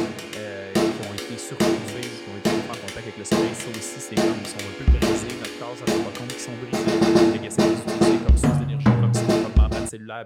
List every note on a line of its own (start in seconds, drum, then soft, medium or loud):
0.18 ride medium
0.33 ride medium
0.75 snare medium
0.75 hi-hat pedal medium
0.75 ride medium
1.03 ride soft
1.18 ride medium
1.60 snare medium
1.60 hi-hat pedal medium
1.60 ride medium
1.88 ride soft
2.03 ride medium
2.45 snare medium
2.45 hi-hat pedal medium
2.45 ride medium
2.73 ride soft
2.88 ride medium
3.31 snare medium
3.31 hi-hat pedal medium
3.31 ride medium
3.60 ride medium
3.74 ride medium
4.17 snare medium
4.17 hi-hat pedal soft
4.17 ride medium
4.45 ride soft
4.59 ride medium
4.88 kick medium
5.02 snare medium
5.02 hi-hat pedal medium
5.02 ride medium
5.30 ride medium
5.44 ride medium
5.87 snare medium
5.87 hi-hat pedal medium
5.87 ride medium
6.15 ride soft
6.30 ride medium
6.72 snare soft
6.72 hi-hat pedal medium
6.87 snare medium
7.01 snare medium
7.15 snare loud
7.58 snare medium
7.58 hi-hat pedal medium
7.87 snare soft
8.01 snare loud
8.29 kick medium
8.43 hi-hat pedal medium
8.43 high tom loud
8.86 mid tom loud
9.14 snare soft
9.28 snare medium
9.28 hi-hat pedal medium
9.57 kick medium
9.71 snare soft